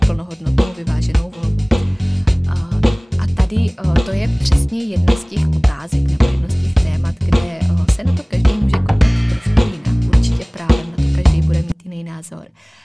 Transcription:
0.02 G#1, kick, closed hi-hat
0.31 closed hi-hat
0.46 C2, closed hi-hat
0.58 kick, snare
0.74 closed hi-hat
0.87 A#1, closed hi-hat
1.03 closed hi-hat
1.14 kick, closed hi-hat
1.32 snare
1.43 G#1, closed hi-hat
1.59 closed hi-hat
1.71 F#1, kick, snare
2.00 F#1, open hi-hat
2.15 closed hi-hat
2.27 F1, kick, closed hi-hat
2.44 closed hi-hat
2.55 closed hi-hat
2.71 G#1, closed hi-hat
2.83 kick, snare
3.12 F1, closed hi-hat
3.28 closed hi-hat
3.39 muted fingered electric bass stroke, kick, closed hi-hat
3.56 F2
3.67 closed hi-hat
3.84 D#2, closed hi-hat
3.96 kick, snare
4.11 G#1, closed hi-hat
4.24 A#1, open hi-hat
4.40 C2, closed hi-hat
4.52 C#2, kick, closed hi-hat
4.68 closed hi-hat
4.80 closed hi-hat
4.96 F2, closed hi-hat
5.08 kick, snare
5.36 D#2, closed hi-hat
5.52 closed hi-hat
5.64 kick, closed hi-hat
5.80 closed hi-hat
5.92 C#2, closed hi-hat
6.08 closed hi-hat
6.20 C2, kick, snare
6.49 F1, open hi-hat
6.65 closed hi-hat
6.76 F1, kick, closed hi-hat
6.93 closed hi-hat
7.05 closed hi-hat
7.21 F1, closed hi-hat
7.32 kick, snare
7.61 F2, closed hi-hat
7.77 closed hi-hat
7.88 muted fingered electric bass stroke, kick, closed hi-hat
8.05 F2, snare
8.17 closed hi-hat
8.33 A#1, closed hi-hat
8.45 kick, snare
8.61 C2
8.73 F#1, mid tom
8.89 G#1, floor tom
9.01 A#1, kick, crash
9.17 closed hi-hat
9.29 closed hi-hat
9.45 G#1, closed hi-hat
9.57 kick, snare
9.73 closed hi-hat
9.85 A#1, closed hi-hat
10.02 closed hi-hat
10.13 A#1, kick, closed hi-hat
10.29 snare, closed hi-hat
10.41 closed hi-hat
10.57 closed hi-hat
10.69 kick, snare
10.98 C#2, open hi-hat
11.14 closed hi-hat
11.25 D#2, kick, closed hi-hat
11.42 closed hi-hat
11.53 closed hi-hat

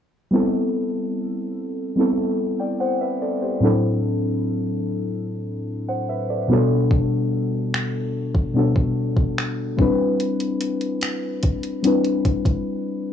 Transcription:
0.31 G3 B3 C4 E4
0.36 A4
1.96 G3 B3 C4 E4
2.00 A4
2.60 D5 G5
2.80 C5 F#5
3.01 B4 E5
3.22 A4 D5
3.42 G4 C5
3.60 A2 F#3 C4 D4 E4
3.65 A4
5.89 C5 F#5
6.09 B4 E5
6.30 A4 D5
6.48 B2 G3 B3 D4 F#4
6.53 A4
6.91 kick
7.74 finger snap
8.35 kick
8.54 B2 G3 B3 D4 F#4
8.58 A4
8.76 kick
9.17 kick
9.38 finger snap
9.77 G3 C4 D4 E4, kick
9.82 B4
10.20 closed hi-hat
10.40 closed hi-hat
10.61 closed hi-hat
10.81 closed hi-hat
11.01 finger snap, closed hi-hat
11.43 kick, closed hi-hat
11.63 closed hi-hat
11.83 G3 C4 D4 E4, closed hi-hat
11.87 B4
12.04 closed hi-hat
12.25 kick, closed hi-hat
12.45 kick, closed hi-hat

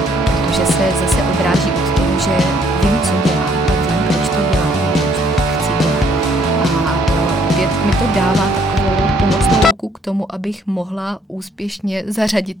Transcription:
0.05 C#2 C#3 E3 A3 C#4 E4, open hi-hat
0.27 C#2 C#3 E3 A3 C#4 E4, kick, open hi-hat
0.48 G1 C#3 E3 A3 C#4 E4, open hi-hat
0.69 C#2 C#3 E3 A3 C#4 E4, snare, open hi-hat
0.90 C#2 C#3 E3 A3 C#4 E4, open hi-hat
1.11 C#2 C#3 E3 A3 C#4 E4, kick, open hi-hat
1.33 E2 C#3 E3 A3 C#4 E4, open hi-hat
1.54 C#2 C#3 E3 A3 C#4 E4, snare, open hi-hat
1.76 C#2 C#3 E3 A3 C#4 E4, snare, open hi-hat
1.96 C#2 C#3 E3 A3 C#4 E4, kick, open hi-hat
2.18 G1 C#3 E3 A3 C#4 E4, open hi-hat
2.39 C#2 C#3 E3 A3 C#4 E4, snare, open hi-hat
2.60 C#2 C#3 E3 A3 C#4 E4, open hi-hat
2.82 D2 D3 A3 D4 F#4, kick, open hi-hat
3.03 F#2 D3 A3 D4 F#4, open hi-hat
3.25 D2 D3 A3 D4 F#4, snare, open hi-hat
3.47 D2 D3 A3 D4 F#4, open hi-hat
3.67 D2 D3 A3 D4 F#4, kick, open hi-hat
3.88 A1 D3 A3 D4 F#4, open hi-hat
4.10 D2 D3 A3 D4 F#4, snare, open hi-hat
4.31 D2 D3 A3 D4 F#4, open hi-hat
4.53 D2 D3 A3 D4 F#4, kick, open hi-hat
4.73 F#2 D3 A3 D4 F#4, open hi-hat
4.95 D2 D3 A3 D4 F#4, snare, open hi-hat
5.16 D2 D3 A3 D4 F#4, snare, open hi-hat
5.37 D2 D3 A3 D4 F#4, kick, open hi-hat
5.59 A1 D3 A3 D4 F#4, open hi-hat
5.80 D2 D3 A3 D4 F#4, snare, open hi-hat
6.01 C#2 C#3 E3 A3 C#4 E4, kick, open hi-hat
6.22 C#2 C#3 E3 A3 C#4 E4, open hi-hat
6.44 E2 C#3 E3 A3 C#4 E4, open hi-hat
6.65 C#2 C#3 E3 A3 C#4 E4, snare, open hi-hat
6.86 C#2 C#3 E3 A3 C#4 E4, open hi-hat
7.07 C#2 C#3 E3 A3 C#4 E4, kick, open hi-hat
7.28 G1 C#3 E3 A3 C#4 E4, open hi-hat
7.49 C#2 C#3 E3 A3 C#4 E4, snare, open hi-hat
7.69 F#1 C#3 E3 A3 C#4 E4, open hi-hat
7.91 G1 G2 D3 F3 G3 B3 G4, kick, open hi-hat
8.13 B1 G2 D3 F3 G3 B3 G4, open hi-hat
8.33 G1 G2 D3 F3 G3 B3 G4, snare, open hi-hat
8.55 G1 G2 D3 F3 G3 B3 G4, open hi-hat
8.77 G1 G2 D3 F3 G3 B3 G4, kick
8.88 kick
8.98 D2 G2 D3 F3 G3 B3 G4, kick
9.09 kick
9.19 G1 G2 D3 F3 G3 B3 G4, kick
9.30 snare
9.40 B1 G2 D3 F3 G3 B3 G4, kick
9.51 snare
9.61 C2 C3 E3 G3 E4 G4 C5 E5, kick, crash

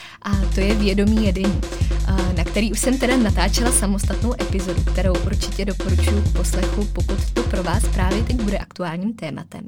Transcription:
0.33 G#1, kick, open hi-hat
0.43 snare
0.52 open hi-hat
0.61 snare
0.70 snare, open hi-hat
0.80 snare
0.88 F#1, open hi-hat
1.07 kick, open hi-hat
1.17 snare
1.26 kick, open hi-hat
1.35 closed hi-hat
1.44 snare, open hi-hat
1.54 kick
1.63 snare, open hi-hat
1.72 snare
1.81 G#1, kick, open hi-hat
1.91 snare
2.00 open hi-hat
2.09 kick
2.18 snare, open hi-hat
2.28 kick
2.37 F#1, kick, open hi-hat
2.46 snare
2.55 open hi-hat
2.74 open hi-hat
2.83 snare
2.92 open hi-hat
3.02 snare
3.11 snare, open hi-hat
3.20 snare
3.29 G#1, kick, open hi-hat
3.39 snare
3.48 open hi-hat
3.57 snare
3.66 snare, open hi-hat
3.76 snare
3.85 F#1
4.03 kick, open hi-hat
4.13 snare
4.22 kick, open hi-hat
4.31 closed hi-hat
4.40 snare, open hi-hat
4.50 kick
4.59 snare, open hi-hat
4.68 snare
4.77 G#1, kick, open hi-hat
4.87 snare
4.96 open hi-hat
5.06 kick
5.15 snare, open hi-hat
5.24 kick
5.33 F#1, kick, open hi-hat
5.43 snare
5.52 open hi-hat
5.70 open hi-hat
5.80 snare
5.89 D#2, open hi-hat
5.98 snare
6.07 snare, open hi-hat
6.17 snare
6.26 G#1, kick, open hi-hat
6.35 snare
6.44 open hi-hat
6.54 snare
6.63 snare, open hi-hat
6.72 snare
6.81 F#1, open hi-hat
7.00 kick, open hi-hat
7.09 snare
7.18 kick, open hi-hat
7.28 closed hi-hat
7.37 snare, open hi-hat
7.46 kick
7.55 snare, open hi-hat
7.65 snare
7.74 G#1, kick, open hi-hat
7.84 snare
7.93 open hi-hat
8.02 kick
8.11 snare, open hi-hat
8.20 kick
8.29 F#1, kick, open hi-hat
8.39 snare
8.48 open hi-hat

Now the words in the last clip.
a to je vědomí jedení, na který už jsem teda natáčela samostatnou epizodu, kterou určitě doporučuji k poslechu, pokud to pro vás právě teď bude aktuálním tématem.